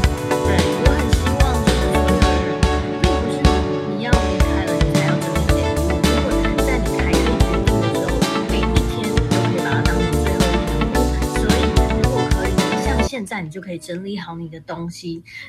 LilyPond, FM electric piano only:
\new Staff \with { instrumentName = "FM electric piano" } { \time 4/4 \key d \major \tempo 4 = 110 << { r2 r8 <a' fis''>16 <cis'' a''>16 <a' fis''>16 <fis' d''>8 r16 | r1 | r1 | r1 |
r2. r16 <f' d''>16 <d' bes'>16 <c' a'>16~ | <c' a'>16 r4 r16 e''8 fis''8 a''8 <cis'' a'' b''>16 <a' fis''>16 <e'' a''>16 <fis' d''>16 | } \\ { <d' fis' a' b'>16 r16 <d' fis' a' b'>16 r16 <d' fis' a' b'>16 r16 <d' fis' a' b'>16 r4. r16 <d' fis' a' cis''>8 | <d' fis' a' cis''>8 r16 <d' fis' a'>8 r16 <d' fis' a' cis''>8 r16 <d' fis' a' d''>8 r8. <d' fis' a' cis''>8 | <d' e' a' d''>16 r16 <d' e' a' d''>16 r16 <d' e' a' d''>16 r16 <d' e' a' cis''>16 r16 <d' e' a' d''>16 r16 <d' e' a' d''>16 r16 <d' e' a' d''>16 r16 <d' e' a' d''>16 r16 | <cis' e' g' a'>16 r16 <cis' e' g' a'>16 r16 <cis' e' g' b'>16 r16 <cis' e' g' a'>16 r16 <cis' e' g' a'>16 r16 <cis' e' g' b'>16 r16 <cis' e' g' a'>16 r16 <bes d' f' a'>8~ |
<bes d' f' a'>16 r16 <bes d' f' a'>16 r16 <bes d' f' a'>16 r16 <bes d' f' a'>16 r16 <bes d' f' a'>16 r16 <bes d' f' a'>16 r4 r16 | <b d' fis' a'>16 r16 <b d' fis' a'>16 r16 <b d' fis' a'>16 r16 <b d' fis' a'>16 r16 <b d' fis' b'>16 r4. r16 | } >> }